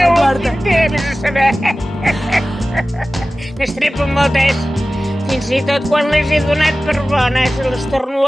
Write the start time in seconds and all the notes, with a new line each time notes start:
Already playing: G1 F3 A#3 G4 D5
0.02 G3 A#3 D4 F4 G4, shaker
0.17 clap, shaker
0.40 G3 A#3 D4 F4
0.44 A#1 A4, kick, high conga, shaker
0.59 kick, shaker
0.71 mid tom, shaker
0.88 shaker
0.98 kick, clap, low conga, shaker
1.15 shaker
1.26 shaker
1.52 mid tom, high conga, low conga, shaker
1.69 shaker
1.77 G1 G3 A#3 D4 F4 A4, kick, shaker
1.94 high conga
2.06 high conga, low conga, shaker
2.20 G3 A#3 D4 F4 A4, shaker
2.33 clap, mid tom, shaker
2.59 A#1 G3 A#3 D4 F4 C5, kick, muted conga, high conga, shaker
2.76 kick, shaker
2.88 shaker
3.04 shaker
3.14 kick, clap, mid tom, low conga, shaker
3.31 shaker
3.42 shaker
3.57 kick, muted conga
3.68 high conga, low conga, shaker
3.84 muted conga, shaker
3.93 D#2 D#3 G3 A#3 D4 D#4 G4 A#4, kick, mid tom, shaker
4.11 high conga
4.21 high conga, low conga, shaker
4.37 G3 A#3 D4 D#4 G4, shaker
4.50 clap, shaker
4.74 G2 G3 A#3 D4 D#4, kick, mid tom, high conga, shaker
4.78 A#4
4.92 kick, shaker
5.04 shaker
5.20 shaker
5.30 kick, clap, low conga, shaker
5.47 shaker
5.58 mid tom, shaker
5.84 high conga, low conga, shaker
6.01 shaker
6.09 D#2 G3 A#3 C4 D4 D#4 A#4, kick, shaker
6.27 high conga, shaker
6.37 mid tom, high conga, low conga, shaker
6.52 G3 A#3 D4 D#4 A#4, shaker
6.65 clap, shaker
6.82 shaker
6.91 G2 G3 A#3 D4 D#4 D5, kick, muted conga, high conga, shaker
7.08 kick, shaker
7.19 A#1, mid tom, shaker
7.36 shaker
7.45 G3 A#3 D4 D#4 G4, kick, clap, low conga, shaker
7.60 G3 A#3 D4 D#4, shaker
7.64 G4
7.74 shaker
7.88 kick, muted conga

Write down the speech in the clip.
la quarta. a saber. N'estripo moltes. Fins i tot quan les he donat per bones, les torno